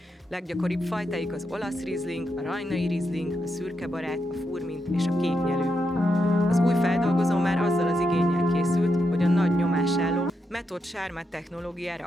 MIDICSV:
0, 0, Header, 1, 3, 480
1, 0, Start_track
1, 0, Key_signature, -4, "minor"
1, 0, Tempo, 542986
1, 477, Time_signature, 4, 2, 24, 8
1, 9104, End_track
2, 0, Start_track
2, 0, Title_t, "Duduk"
2, 0, Program_c, 0, 69
2, 4332, Note_on_c, 0, 60, 80
2, 5286, Note_on_c, 0, 56, 64
2, 5299, Note_off_c, 0, 60, 0
2, 5758, Note_on_c, 0, 58, 76
2, 5771, Note_off_c, 0, 56, 0
2, 6230, Note_on_c, 0, 60, 84
2, 6243, Note_off_c, 0, 58, 0
2, 6702, Note_on_c, 0, 65, 82
2, 6716, Note_off_c, 0, 60, 0
2, 7908, Note_off_c, 0, 65, 0
2, 8111, Note_on_c, 0, 61, 91
2, 9104, Note_off_c, 0, 61, 0
2, 9104, End_track
3, 0, Start_track
3, 0, Title_t, "Handpan"
3, 0, Program_c, 1, 114
3, 468, Note_on_c, 1, 53, 51
3, 476, Note_on_c, 1, 63, 62
3, 716, Note_on_c, 1, 65, 45
3, 718, Note_off_c, 1, 63, 0
3, 846, Note_off_c, 1, 65, 0
3, 848, Note_on_c, 1, 60, 45
3, 954, Note_on_c, 1, 68, 54
3, 959, Note_off_c, 1, 60, 0
3, 1197, Note_off_c, 1, 68, 0
3, 1438, Note_on_c, 1, 60, 65
3, 1680, Note_off_c, 1, 60, 0
3, 1688, Note_on_c, 1, 68, 61
3, 1919, Note_on_c, 1, 60, 54
3, 1925, Note_off_c, 1, 68, 0
3, 2048, Note_on_c, 1, 68, 44
3, 2049, Note_off_c, 1, 60, 0
3, 2161, Note_off_c, 1, 68, 0
3, 2167, Note_on_c, 1, 60, 51
3, 2362, Note_off_c, 1, 53, 0
3, 2385, Note_on_c, 1, 53, 58
3, 2401, Note_on_c, 1, 63, 67
3, 2405, Note_off_c, 1, 60, 0
3, 2641, Note_off_c, 1, 63, 0
3, 2643, Note_on_c, 1, 65, 51
3, 2764, Note_on_c, 1, 60, 50
3, 2771, Note_off_c, 1, 65, 0
3, 2879, Note_off_c, 1, 60, 0
3, 2882, Note_on_c, 1, 68, 54
3, 3122, Note_off_c, 1, 68, 0
3, 3370, Note_on_c, 1, 60, 60
3, 3599, Note_on_c, 1, 68, 52
3, 3606, Note_off_c, 1, 60, 0
3, 3841, Note_off_c, 1, 68, 0
3, 3846, Note_on_c, 1, 60, 55
3, 3972, Note_off_c, 1, 60, 0
3, 3976, Note_on_c, 1, 68, 43
3, 4084, Note_on_c, 1, 60, 44
3, 4085, Note_off_c, 1, 68, 0
3, 4278, Note_off_c, 1, 53, 0
3, 4308, Note_on_c, 1, 53, 74
3, 4322, Note_off_c, 1, 60, 0
3, 4328, Note_on_c, 1, 63, 69
3, 4564, Note_off_c, 1, 63, 0
3, 4566, Note_on_c, 1, 65, 58
3, 4691, Note_off_c, 1, 65, 0
3, 4698, Note_on_c, 1, 60, 50
3, 4805, Note_off_c, 1, 60, 0
3, 4811, Note_on_c, 1, 68, 58
3, 5046, Note_off_c, 1, 68, 0
3, 5163, Note_off_c, 1, 53, 0
3, 5263, Note_on_c, 1, 53, 67
3, 5287, Note_on_c, 1, 60, 60
3, 5482, Note_off_c, 1, 53, 0
3, 5510, Note_on_c, 1, 53, 59
3, 5523, Note_off_c, 1, 60, 0
3, 5523, Note_on_c, 1, 68, 62
3, 5726, Note_off_c, 1, 53, 0
3, 5753, Note_on_c, 1, 53, 79
3, 5760, Note_off_c, 1, 68, 0
3, 5760, Note_on_c, 1, 60, 57
3, 5887, Note_off_c, 1, 60, 0
3, 5890, Note_on_c, 1, 68, 52
3, 6000, Note_off_c, 1, 68, 0
3, 6001, Note_on_c, 1, 60, 54
3, 6180, Note_off_c, 1, 53, 0
3, 6229, Note_on_c, 1, 53, 83
3, 6237, Note_on_c, 1, 63, 71
3, 6239, Note_off_c, 1, 60, 0
3, 6476, Note_off_c, 1, 63, 0
3, 6483, Note_on_c, 1, 65, 53
3, 6608, Note_off_c, 1, 65, 0
3, 6617, Note_on_c, 1, 60, 56
3, 6722, Note_off_c, 1, 60, 0
3, 6723, Note_on_c, 1, 68, 61
3, 6959, Note_off_c, 1, 68, 0
3, 7081, Note_off_c, 1, 53, 0
3, 7181, Note_on_c, 1, 53, 78
3, 7203, Note_on_c, 1, 60, 69
3, 7400, Note_off_c, 1, 53, 0
3, 7424, Note_on_c, 1, 53, 68
3, 7438, Note_on_c, 1, 68, 63
3, 7439, Note_off_c, 1, 60, 0
3, 7641, Note_off_c, 1, 53, 0
3, 7663, Note_on_c, 1, 53, 72
3, 7676, Note_off_c, 1, 68, 0
3, 7681, Note_on_c, 1, 60, 70
3, 7806, Note_off_c, 1, 60, 0
3, 7809, Note_on_c, 1, 68, 57
3, 7918, Note_off_c, 1, 68, 0
3, 7920, Note_on_c, 1, 60, 54
3, 8093, Note_off_c, 1, 53, 0
3, 8140, Note_on_c, 1, 53, 85
3, 8151, Note_on_c, 1, 63, 74
3, 8157, Note_off_c, 1, 60, 0
3, 8393, Note_off_c, 1, 63, 0
3, 8400, Note_on_c, 1, 65, 57
3, 8526, Note_off_c, 1, 65, 0
3, 8528, Note_on_c, 1, 60, 58
3, 8637, Note_off_c, 1, 60, 0
3, 8640, Note_on_c, 1, 68, 62
3, 8878, Note_off_c, 1, 68, 0
3, 8997, Note_off_c, 1, 53, 0
3, 9104, End_track
0, 0, End_of_file